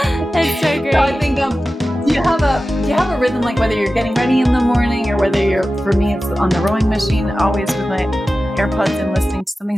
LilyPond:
<<
  \new Staff \with { instrumentName = "Clean electric guitar" } { \time 4/4 \key aes \major \tempo 4 = 102 gis'4. gis'4 r4. | r4 aes'8. bes'16 c''4 aes'8 aes'8~ | aes'2~ aes'8 r4. | r4 aes'8. bes'16 c''4 ees''8 aes'8 | }
  \new Staff \with { instrumentName = "Synth pluck" } { \time 4/4 \key aes \major gis16 b16 e'16 gis'16 b'16 e''16 gis16 b16 e'16 r16 b'16 e''16 gis16 b16 e'16 gis'16 | aes16 c'16 ees'16 aes'16 c''16 ees''16 aes16 c'16 ees'16 r16 c''16 ees''16 aes16 c'16 ees'16 aes'16 | aes16 des'16 f'16 aes'16 des''16 f''16 aes16 des'16 f'16 r16 des''16 f''16 aes16 des'16 f'16 aes'16 | aes16 c'16 ees'16 aes'16 c''16 ees''16 aes16 c'16 ees'16 r16 c''16 ees''16 aes16 c'16 ees'16 aes'16 | }
  \new Staff \with { instrumentName = "Analog synth pad" } { \time 4/4 \key aes \major << { r1 | ees'1 | aes'1~ | aes'1 | } \\ { r1 | <aes c'>1 | <des des' f'>1 | <c c' ees'>1 | } >> }
  \new Staff \with { instrumentName = "Analog polysynth" } { \time 4/4 \key aes \major <gis b e'>8 <gis b e'>8 <gis b e'>8 <gis b e'>8 <gis b e'>8 <gis b ees'>8 <gis b e'>8 <gis b e'>8 | <aes c' ees'>8 <aes c' ees'>8 <aes c' ees'>8 <aes c' f'>8 <aes c' ees'>8 <aes c' ees'>8 <aes c' f'>8 <aes c' ees'>8 | <aes des' f'>8 <aes des' f'>8 <aes des' f'>8 <aes des' aes'>8 <aes des' f'>8 <aes des' f'>8 <aes des' g'>8 <aes des' g'>8 | <aes c' ees'>8 <aes c' ees'>8 <aes c' ees'>8 <aes c' ees'>8 <aes c' ees'>8 <aes c' ees'>8 <aes c' ees'>8 <aes c' ees'>8 | }
  \new Staff \with { instrumentName = "Analog synth bass" } { \clef bass \time 4/4 \key aes \major e,8 e,8 e,8 e,8 e,8 e,8 ges,8 ges,,8 | aes,,8 aes,,8 aes,,8 aes,,8 aes,,8 aes,,8 bes,,8 c,8 | des,8 des,8 des,8 des,8 des,8 des,8 ees,8 bes,,8 | c,8 c,8 c,8 c,8 c,8 c,8 ees,8 des,8 | }
  \new DrumStaff \with { instrumentName = "Drums" } \drummode { \time 4/4 <hh bd>8 hh16 hh16 <hh sn>8 <hh bd>16 hh16 <hh bd sn>16 sn16 hh16 <hh sn>16 <hh sn>8 <hh sn>16 <hh sn>16 | <cymc hh bd>8 hh16 hh16 <hh sn>8 hh16 hh16 <hh bd>8 hh16 hh16 <hh sn>8 <hh bd>16 hh16 | <hh bd>8 hh16 hh16 <hh sn>8 hh16 hh16 <hh bd>8 hh16 hh16 <hh sn>8 <hh bd>16 hh16 | <hh bd>8 hh16 hh16 <hh sn>8 hh16 hh16 <hh bd>8 hh16 hh16 <hc hh sn>8 <hh bd>16 hh16 | }
>>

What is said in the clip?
That's so great. So I think um do you have a do you have a rhythm like whether you're getting ready in the morning or whether you're for me it's on the rowing machine always with my AirPods in listening to something.